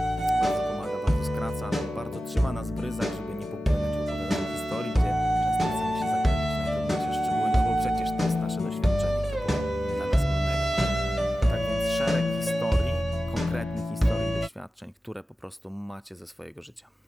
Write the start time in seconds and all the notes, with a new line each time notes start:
Already playing: A1 A2 D3 F#3 A3 D4 F#5
0.18 D4 F#5, closed hi-hat
0.42 F#3 A3 D5, snare, closed hi-hat
0.83 D4 B4, closed hi-hat
1.07 D2 D3 D4, kick, closed hi-hat
1.48 closed hi-hat
1.71 F#3, snare, closed hi-hat
2.12 A3, closed hi-hat
2.37 A1 A2, kick, closed hi-hat
2.77 D4, closed hi-hat
3.01 F#3 A3, snare, closed hi-hat
3.41 D4, closed hi-hat
3.66 D2 D3 D4 D5, kick, closed hi-hat
4.06 E5, closed hi-hat
4.30 F#3, snare, closed hi-hat
4.71 A3, closed hi-hat
4.95 A1 A2 F#5, kick, closed hi-hat
5.36 D4, closed hi-hat
5.60 F#3 A3 A5, snare, closed hi-hat
6.00 D4 F#5, closed hi-hat
6.24 D2 D3 D4 E5, kick, closed hi-hat
6.65 D5, closed hi-hat
6.89 F#3 F#5, snare, closed hi-hat
7.29 A3, closed hi-hat
7.54 A1 A2, kick, closed hi-hat
7.94 D4, closed hi-hat
8.19 E3, snare, closed hi-hat
8.59 F#3, closed hi-hat
8.84 G1 G2 D4 D5, kick, closed hi-hat
9.24 B4, closed hi-hat
9.48 D2 G3, snare, closed hi-hat
9.88 B3, closed hi-hat
10.13 C#2 E5, kick, closed hi-hat
10.53 D4, closed hi-hat
10.78 B1 G3 B3, snare, closed hi-hat
11.17 D4 D5, closed hi-hat
11.42 A1 A2 E4 C#5, kick, closed hi-hat
11.82 closed hi-hat
12.07 E3, snare, closed hi-hat
12.46 C#4 C#5, closed hi-hat
12.71 E1 A2, kick, closed hi-hat
13.11 E4, closed hi-hat
13.36 E3 C#4, snare, closed hi-hat
13.76 E4, closed hi-hat
14.01 A1 A2 E4 C#5, kick, closed hi-hat
14.42 E5, closed hi-hat